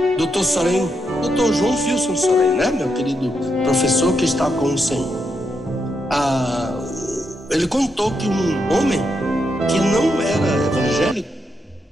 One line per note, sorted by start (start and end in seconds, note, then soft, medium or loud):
0.00 0.29 F#4 loud
0.33 0.56 D4 loud
0.58 0.82 B3 loud
0.85 1.10 A3 medium
1.07 1.70 D2 loud
1.07 1.36 A2 medium
1.07 1.36 F#3 medium
1.07 2.17 D4 loud
1.07 1.35 A4 medium
1.07 1.35 D5 medium
2.22 2.56 F#4 loud
2.57 2.68 D4 loud
2.84 3.07 B3 loud
3.08 3.33 A3 medium
3.31 4.89 A1 medium
3.31 4.82 C3 medium
3.31 4.82 E3 medium
3.31 4.44 C4 loud
3.31 4.82 A4 medium
3.31 4.82 E5 medium
4.47 4.84 E4 loud
4.86 5.67 B1 medium
4.86 5.62 E3 medium
4.86 5.24 A3 medium
4.86 5.62 C4 medium
4.86 5.61 A4 medium
4.86 5.61 E5 medium
5.25 5.44 A3 medium
5.45 5.54 B3 medium
5.64 7.71 C2 medium
5.64 7.67 C3 medium
5.64 6.82 C3 medium
5.64 7.67 E3 medium
5.64 7.60 C4 medium
5.64 7.71 G4 medium
5.64 7.67 E5 medium
8.03 9.17 G1 medium
8.03 9.16 G2 medium
8.03 9.17 C3 medium
8.03 10.30 E3 medium
8.03 9.16 G3 medium
8.03 11.11 G3 medium
8.03 10.30 C4 medium
8.03 9.17 G4 loud
8.03 11.11 G4 medium
9.20 9.56 C2 medium
9.20 9.59 C3 medium
9.20 9.56 C4 medium
9.20 9.59 C5 medium
9.58 10.30 E2 loud
9.58 10.31 E3 medium
9.58 10.30 E4 medium
9.58 10.30 E5 loud
10.34 10.68 D2 medium
10.34 11.11 G2 loud
10.34 10.69 D3 medium
10.34 11.11 D3 medium
10.34 11.11 B3 medium
10.34 10.69 D4 medium
10.34 10.70 D5 loud
10.70 11.11 D2 medium
10.70 11.11 D3 loud
10.70 11.11 D4 medium
10.70 11.11 D5 loud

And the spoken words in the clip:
doutor Soren, doutor João Filson Soren, né, meu querido professor que está com o Senhor. Ah, ele contou que um homem que não era evangélico,